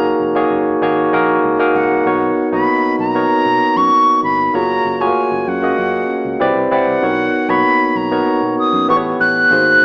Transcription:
Already playing: fingered electric bass F#1, tine electric piano A#3 D#4 F#4 G#4 A#4 C#5, flute A#5
0.19 fingered electric bass F1
0.35 tine electric piano A#3 D#4 F#4 G#4 C#5
0.51 fingered electric bass F#1
0.81 fingered electric bass G#1, tine electric piano A#3 D#4 F#4 G#4 C#5
1.13 fingered electric bass A#1, tine electric piano A#3 D#4 F#4 G#4 A#4
1.44 fingered electric bass C#2
1.59 tine electric piano A#3 D#4 F#4 G#4 A#4
1.75 fingered electric bass C#2, flute F#5
1.90 fingered electric bass C2
2.05 fingered electric bass B1, tine electric piano B3 D#4 F#4 A#4 C#5
2.52 fingered electric bass B1, tine electric piano A#3 B3 D#4 F#4 D#5, flute B5
2.99 fingered electric bass B1, flute A#5
3.15 tine electric piano B3 D#4 F#4 A#4 C#5
3.30 muted fingered electric bass stroke
3.45 fingered electric bass B2
3.76 fingered electric bass F#2, flute C#6
4.23 fingered electric bass G1, flute B5
4.54 fingered electric bass F#1, tine electric piano A#3 F4 F#4 G#4 C#5, flute A#5
4.85 fingered electric bass F#1
5.00 tine electric piano A3 F4 F#4 G#4 C#5, flute G#5
5.07 tine electric piano A#3
5.32 fingered electric bass F#1
5.47 fingered electric bass F#2, flute F#5
5.62 tine electric piano A#3 C#4 F#4 G#4 D#5
5.78 fingered electric bass F#2
6.25 fingered electric bass C#2
6.40 fingered electric bass C2, tine electric piano C4 E4 G4 B4 D5
6.56 fingered electric bass C2
6.71 fingered electric bass C#2, tine electric piano C4 E4 G4 B4 D5, flute F#5
6.87 fingered electric bass C2
7.02 fingered electric bass B1, tine electric piano B3 D#4 F#4 A#4 C#5
7.49 fingered electric bass B1, tine electric piano A#3 B3 D#4 F#4 C#5, flute B5
7.95 fingered electric bass B1, flute A#5
8.12 tine electric piano B3 D#4 F#4 A#4 C#5
8.27 muted fingered electric bass stroke
8.42 fingered electric bass B2
8.59 flute D#6
8.73 fingered electric bass F#2
8.88 fingered electric bass A1, tine electric piano B3 E4 G4 A4 B4, flute C#6
8.96 tine electric piano C#5
9.20 fingered electric bass A1, flute F#6
9.51 fingered electric bass G#1, tine electric piano A#3 D#4 F#4 G#4 C5
9.81 fingered electric bass G#1

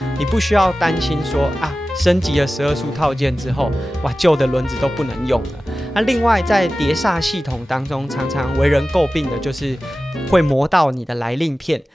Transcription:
Already playing: upright bass C2, upright piano C4 C#4 D#4 F4 G#4, trumpet G#4
0.16 trumpet C5, snare, ride
0.28 upright bass D#2, trumpet C#5, kick, snare, ride
0.50 trumpet C5, kick
0.62 upright bass A#1, trumpet A#4, kick, hi-hat pedal, ride
0.84 upright piano A#3 C4 D#4 F4 G4, trumpet G#4, snare, ride
0.97 upright bass C2, trumpet G4, kick, ride
1.19 trumpet G#4, snare
1.30 upright bass C#2, upright piano A#3 C4 D#4 F4 G#4, trumpet A#4, kick, hi-hat pedal, ride
1.43 snare
1.53 trumpet G4, muted upright bass stroke, snare, ride
1.65 upright bass D#2, trumpet G#4, kick, ride
1.87 trumpet C5, ride
1.99 upright bass F2, kick, hi-hat pedal, ride
2.22 upright piano A#3 D4 F4 G4 A4, kick, ride
2.34 upright bass G2, ride
2.68 upright bass A#2, upright piano A#3 D4 F4 G4 A4, kick, hi-hat pedal, ride
2.80 snare
2.91 snare
3.02 upright bass C3, kick, snare, ride
3.25 kick
3.37 upright bass C2, snare, hi-hat pedal
3.49 high tom
3.59 upright piano G#3 D#4 F4 G4 A#4, high tom
3.71 upright bass F1, upright piano G#3 D#4 F4 G4 C5, kick, crash
3.94 trumpet G4, kick, ride
4.06 upright bass G1, hi-hat pedal
4.28 trumpet F4, ride
4.41 upright bass G#1, kick, snare, ride
4.63 trumpet A#4, kick
4.75 upright bass A#1, upright piano G#3 D#4 F4 G4 C5, kick, hi-hat pedal, ride
4.98 snare, ride
5.10 upright bass F#1, trumpet A4, kick, ride
5.31 upright piano A3 C#4 E4 F#4 G#4, kick
5.45 upright bass A1, kick, hi-hat pedal, ride
5.56 upright bass F#1
5.66 upright bass E1, upright piano A3 B3 C#4 D#4 F#4, kick, ride
5.78 upright bass B1, kick, ride
6.02 trumpet F#4
6.13 upright bass D#2, kick, hi-hat pedal, ride
6.35 trumpet F4, ride
6.47 upright bass C#2, upright piano G#3 C4 C#4 D#4 F4, kick, ride
6.69 trumpet A#4, snare, ride
6.81 upright bass F2, upright piano G#3 C4 C#4 D#4 F4, hi-hat pedal
7.03 muted upright bass stroke, ride
7.16 upright bass G2, trumpet G#4, kick, ride
7.50 upright bass G#2, kick, hi-hat pedal, ride
7.72 ride
7.85 upright bass A#2, kick, ride
8.08 upright piano G#3 A#3 C4 C#4 F4, trumpet C5
8.20 upright bass F2, kick, hi-hat pedal, ride
8.43 trumpet A#4, kick, ride
8.55 upright bass D#2, kick, ride
8.79 trumpet D#5
8.89 upright bass C#2, kick, hi-hat pedal, ride
9.11 ride
9.23 upright bass G#1, upright piano G#3 A#3 C4 D#4 G4, trumpet C5, kick, ride
9.58 upright bass A#1, kick, hi-hat pedal, ride
9.70 snare
9.80 trumpet D5, snare, ride
9.93 upright bass C2, trumpet D#5, kick, ride
10.14 upright piano G#3 A#3 C4 D#4 F4, trumpet C#5
10.27 upright bass G#1, trumpet C5, kick, hi-hat pedal, ride

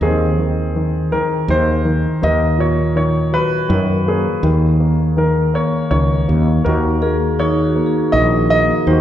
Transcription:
0.01 fretless electric bass D#2, grand piano D#3 C4 G#4
0.39 grand piano D#3
0.76 grand piano D#3
1.12 grand piano D#3 A#4
1.48 fretless electric bass D#2, grand piano D#3 C5
1.85 grand piano D#3
2.22 fretless electric bass D#2, grand piano D#3 A#4 D#5
2.58 grand piano A#2 C#5
2.96 grand piano D#3 C#5
3.32 grand piano F#3 B4
3.69 fretless electric bass F#2, grand piano D#3
4.06 grand piano A#3 G#4
4.10 grand piano C#4
4.43 fretless electric bass D#2, grand piano D#3
4.80 grand piano A#3
5.17 grand piano D#3 A#4
5.54 grand piano A#3 C#5
5.91 fretless electric bass C#2, grand piano D#3 C#5
6.28 fretless electric bass D#2, grand piano A#3
6.64 fretless electric bass D#2, grand piano D#3 A#4
6.69 grand piano F#4
7.02 grand piano A#3 A#4, vibraphone G#4
7.39 grand piano D#3 C#5, vibraphone D#4
7.63 vibraphone F#4
7.75 grand piano A#3
7.86 vibraphone G#4
8.12 fretless electric bass A#1, grand piano D#3 D#5
8.50 grand piano A#3 D#5
8.87 fretless electric bass D#2, grand piano D#3 C5, vibraphone D#4
8.91 grand piano F#4

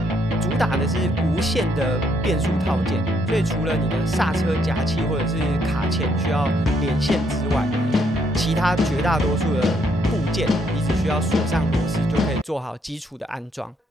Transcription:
0.04 tonewheel organ C#4 E4 A4
0.10 fingered electric bass A1, overdriven electric guitar A2 E3
0.31 fingered electric bass A1, overdriven electric guitar A2 E3
0.51 fingered electric bass A1, overdriven electric guitar A2 E3
0.74 fingered electric bass E2, overdriven electric guitar A2 F#3
0.95 fingered electric bass E2, overdriven electric guitar A2 F#3
1.16 fingered electric bass E2, overdriven electric guitar A2 E3
1.37 fingered electric bass E2, overdriven electric guitar A2 E3
1.59 fingered electric bass A1, overdriven electric guitar A2 E3
1.79 fingered electric bass A1, overdriven electric guitar A2 E3
2.00 fingered electric bass C#2, overdriven electric guitar A2 E3
2.22 fingered electric bass C#2, overdriven electric guitar A2 E3
2.42 fingered electric bass E2, overdriven electric guitar A2 F#3
2.64 fingered electric bass E2, overdriven electric guitar A2 F#3
2.86 fingered electric bass F#2, overdriven electric guitar A2 E3
3.07 fingered electric bass F#2, overdriven electric guitar A2 E3
3.28 fingered electric bass A1, overdriven electric guitar A2 E3, tonewheel organ D4 F4 A#4
3.43 tonewheel organ C#4 E4 A4
3.49 fingered electric bass A1, overdriven electric guitar A2 E3
3.70 fingered electric bass A1, overdriven electric guitar A2 E3
3.91 fingered electric bass A1, overdriven electric guitar A2 E3
4.12 fingered electric bass E2, overdriven electric guitar A2 F#3
4.34 fingered electric bass E2, overdriven electric guitar A2 F#3
4.55 fingered electric bass E2, overdriven electric guitar A2 E3
4.76 fingered electric bass E2, overdriven electric guitar A2 E3
4.98 fingered electric bass A1, overdriven electric guitar A2 E3
5.18 fingered electric bass A1, overdriven electric guitar A2 E3
5.39 fingered electric bass C#2, overdriven electric guitar A2 E3
5.61 fingered electric bass C#2, overdriven electric guitar A2 E3
5.82 fingered electric bass E2, overdriven electric guitar A2 F#3
6.03 fingered electric bass E2, overdriven electric guitar A2 F#3
6.25 fingered electric bass F#2, overdriven electric guitar A2 E3
6.46 fingered electric bass F#2, overdriven electric guitar A2 E3
6.66 fingered electric bass D2, overdriven electric guitar D3 A3, tonewheel organ D4 F#4 A4, kick, open hi-hat
6.88 fingered electric bass D2, overdriven electric guitar D3 A3
7.08 fingered electric bass D2, overdriven electric guitar D3 A3, snare, open hi-hat
7.30 fingered electric bass D2, overdriven electric guitar D3 A3
7.50 fingered electric bass A2, overdriven electric guitar D3 B3, kick, open hi-hat
7.72 fingered electric bass A2, overdriven electric guitar D3 B3
7.92 fingered electric bass A2, overdriven electric guitar D3 A3, snare, open hi-hat
8.14 fingered electric bass G1, overdriven electric guitar D3 A3, kick
8.35 fingered electric bass A1, overdriven electric guitar A2 E3, tonewheel organ C#4 E4 A4, kick, open hi-hat
8.57 fingered electric bass A1, overdriven electric guitar A2 E3
8.77 fingered electric bass C#2, overdriven electric guitar A2 E3, snare, open hi-hat
8.99 fingered electric bass C#2, overdriven electric guitar A2 E3
9.20 fingered electric bass E2, overdriven electric guitar A2 F#3, kick, open hi-hat
9.41 fingered electric bass E2, overdriven electric guitar A2 F#3
9.62 fingered electric bass F#2, overdriven electric guitar A2 E3, snare, open hi-hat
9.83 fingered electric bass F#2, overdriven electric guitar A2 E3, kick
10.04 fingered electric bass A1, overdriven electric guitar A2 E3, kick, open hi-hat
10.25 fingered electric bass A1, overdriven electric guitar A2 E3
10.46 fingered electric bass A1, overdriven electric guitar A2 E3, snare, open hi-hat
10.68 fingered electric bass A1, overdriven electric guitar A2 E3
10.89 fingered electric bass E2, overdriven electric guitar A2 F#3, kick, open hi-hat
11.10 fingered electric bass E2, overdriven electric guitar A2 F#3
11.32 fingered electric bass E2, overdriven electric guitar A2 E3, snare, open hi-hat
11.52 fingered electric bass E2, overdriven electric guitar A2 E3, kick
11.73 fingered electric bass A1, overdriven electric guitar A2 E3, tonewheel organ C#4 E4 A4, kick, open hi-hat
11.95 fingered electric bass A1, overdriven electric guitar A2 E3
12.14 fingered electric bass C#2, overdriven electric guitar A2 E3, snare, open hi-hat
12.36 fingered electric bass C#2, overdriven electric guitar A2 E3

